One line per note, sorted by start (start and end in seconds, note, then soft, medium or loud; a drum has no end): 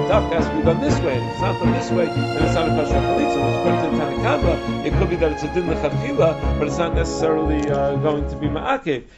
0.00 0.71 A2 medium
0.00 0.88 F3 medium
0.00 0.71 A3 medium
0.00 0.71 D4 loud
0.00 0.89 D4 medium
0.00 0.71 A4 medium
0.00 0.89 A4 medium
0.00 0.37 B4 loud
0.00 0.88 F5 loud
0.00 0.91 G5 medium
0.00 0.38 B5 loud
0.13 0.28 D2 medium
0.13 0.21 D2 medium
0.13 0.28 F3 medium
0.13 0.22 D4 medium
0.13 0.22 A4 medium
0.13 taiko mid medium
0.38 0.46 D2 medium
0.38 0.54 D2 loud
0.38 0.47 D2 medium
0.38 0.53 D3 loud
0.38 0.62 F3 medium
0.38 0.62 D4 medium
0.38 0.89 A4 medium
0.38 0.88 A5 loud
0.38 taiko high loud
0.64 0.72 D2 medium
0.64 0.79 D3 medium
0.64 0.79 A3 medium
0.64 0.72 A3 medium
0.64 0.72 F4 medium
0.64 taiko low medium
0.88 0.97 A#1 medium
0.88 4.87 A#2 medium
0.88 0.96 A#2 medium
0.88 1.04 A#2 loud
0.88 4.88 F3 medium
0.88 1.12 F3 medium
0.88 1.04 A#3 medium
0.88 4.87 C#4 medium
0.88 4.88 C#4 medium
0.88 4.92 C#4 medium
0.88 1.12 C#4 medium
0.88 4.88 F4 medium
0.88 1.89 A#4 loud
0.88 4.92 A#4 medium
0.88 4.88 F5 medium
0.88 1.90 A#5 loud
0.88 taiko loud
1.15 1.29 A#2 medium
1.38 1.48 A#1 medium
1.38 1.46 A#2 medium
1.38 1.55 A#2 medium
1.38 1.48 C#4 medium
1.38 1.55 A#4 medium
1.38 1.48 A#4 medium
1.38 2.87 A#5 medium
1.64 1.72 A#1 medium
1.64 1.72 A#2 medium
1.64 1.80 A#2 medium
1.64 1.88 F3 loud
1.64 1.80 A#3 medium
1.64 1.88 C#4 medium
1.90 1.98 A#1 medium
1.90 1.98 A#2 medium
1.90 1.98 A#3 medium
1.90 2.06 A#3 medium
1.90 1.98 F4 medium
1.90 2.05 F4 medium
1.90 2.90 F5 loud
1.90 2.91 F6 loud
2.15 2.23 A#1 medium
2.15 2.23 A#2 medium
2.15 2.31 A#2 medium
2.15 2.30 C#4 medium
2.15 2.24 C#4 medium
2.15 2.24 A#4 medium
2.40 2.49 A#1 loud
2.40 2.48 A#2 loud
2.40 2.56 A#2 medium
2.40 2.64 F3 loud
2.40 2.56 A#3 loud
2.40 2.64 C#4 medium
2.40 taiko medium
2.66 2.74 A#1 medium
2.66 2.74 A#2 medium
2.66 2.74 A#3 medium
2.66 2.82 A#3 medium
2.66 2.81 F4 medium
2.66 2.74 F4 medium
2.90 2.99 A#1 medium
2.90 2.99 A#2 medium
2.90 3.07 A#2 medium
2.90 3.14 F3 medium
2.90 3.05 A#3 medium
2.90 3.14 C#4 medium
2.90 3.90 D#5 loud
2.90 4.38 F5 medium
2.90 3.89 D#6 loud
2.90 taiko medium
3.17 3.32 A#2 medium
3.41 3.49 A#1 medium
3.41 3.49 A#2 medium
3.41 3.57 A#2 medium
3.41 3.50 C#4 medium
3.41 3.56 A#4 medium
3.41 3.50 A#4 medium
3.66 3.74 A#1 medium
3.66 3.74 A#2 medium
3.66 3.82 A#2 medium
3.66 3.90 F3 loud
3.66 3.81 A#3 medium
3.66 3.90 C#4 medium
3.91 4.00 A#1 medium
3.91 3.99 A#2 medium
3.91 4.07 A#3 medium
3.91 4.01 A#3 medium
3.91 4.06 F4 medium
3.91 4.01 F4 medium
3.91 4.92 C#5 medium
3.91 4.90 C#6 loud
4.16 4.25 A#1 medium
4.16 4.24 A#2 medium
4.16 4.32 A#2 medium
4.16 4.32 C#4 medium
4.16 4.27 C#4 medium
4.16 4.27 A#4 medium
4.41 4.50 A#1 medium
4.41 4.49 A#2 medium
4.41 4.58 A#2 medium
4.41 4.66 F3 medium
4.41 4.57 A#3 loud
4.41 4.66 C#4 medium
4.41 taiko medium
4.67 4.76 A#1 medium
4.67 4.75 A#2 medium
4.67 4.83 A#3 medium
4.67 4.76 A#3 medium
4.67 4.82 F4 medium
4.67 4.76 F4 medium
4.91 5.00 C#2 medium
4.91 5.08 C#2 medium
4.91 5.00 C#3 medium
4.91 5.07 C#3 medium
4.91 8.66 C#3 medium
4.91 5.16 E3 medium
4.91 8.66 E3 medium
4.91 8.66 G#3 medium
4.91 5.16 G#3 medium
4.91 8.66 C#4 medium
4.91 5.91 G#4 medium
4.91 8.66 C#5 medium
4.91 5.92 G#5 loud
4.91 taiko medium
5.19 5.33 C#2 medium
5.42 5.51 C#2 soft
5.42 5.59 C#2 medium
5.42 5.50 C#3 medium
5.42 5.58 C#4 medium
5.42 5.51 C#4 medium
5.42 5.51 E4 medium
5.66 5.76 C#2 medium
5.66 5.84 C#2 medium
5.66 5.74 C#3 medium
5.66 5.82 C#3 medium
5.66 5.91 E3 medium
5.66 5.91 G#3 medium
5.66 7.15 D#4 soft
5.66 7.15 D#5 medium
5.92 6.01 C#2 medium
5.92 6.00 C#3 medium
5.92 6.09 C#3 medium
5.92 6.07 G#3 medium
5.92 6.01 G#3 medium
5.92 6.01 C#4 medium
5.92 6.69 C#5 medium
5.92 6.68 C#6 medium
6.17 6.26 C#2 medium
6.17 6.34 C#2 medium
6.17 6.25 C#3 soft
6.17 6.33 E3 medium
6.17 6.26 C#4 soft
6.17 6.27 E4 soft
6.42 6.51 C#2 medium
6.42 6.59 C#2 medium
6.42 6.50 C#3 medium
6.42 6.58 C#3 medium
6.42 6.67 E3 medium
6.42 6.67 G#3 medium
6.42 taiko medium
6.67 6.77 C#2 soft
6.67 6.75 C#3 soft
6.67 6.85 C#3 medium
6.67 6.83 G#3 medium
6.67 6.77 G#3 medium
6.67 6.77 C#4 medium
6.67 6.93 F#4 medium
6.67 6.93 F#5 medium
6.92 7.02 C#2 medium
6.92 7.09 C#2 medium
6.92 7.00 C#3 medium
6.92 7.08 C#3 medium
6.92 7.18 E3 medium
6.92 7.18 G#3 medium
6.92 8.66 G#4 medium
6.92 8.66 G#5 medium
6.92 taiko medium
7.19 7.35 C#2 medium
7.19 8.66 F#4 soft
7.19 8.66 F#5 medium
7.43 7.53 C#2 soft
7.43 7.60 C#2 medium
7.43 7.51 C#3 soft
7.43 7.59 C#4 medium
7.43 7.53 C#4 soft
7.43 7.53 E4 soft
7.68 7.78 C#2 medium
7.68 7.86 C#2 medium
7.68 7.76 C#3 medium
7.68 7.84 C#3 medium
7.68 7.93 E3 medium
7.68 7.93 G#3 medium
7.94 8.03 C#2 soft
7.94 8.02 C#3 soft
7.94 8.11 C#3 medium
7.94 8.10 G#3 medium
7.94 8.04 G#3 soft
7.94 8.03 C#4 soft
8.18 8.28 C#2 soft
8.18 8.35 C#2 medium
8.18 8.26 C#3 soft
8.18 8.35 E3 medium
8.18 8.29 C#4 soft
8.18 8.29 E4 soft
8.43 8.53 C#2 medium
8.43 8.60 C#2 medium
8.43 8.51 C#3 medium
8.43 8.59 C#3 medium
8.43 8.66 E3 medium
8.43 8.66 G#3 medium
8.43 taiko medium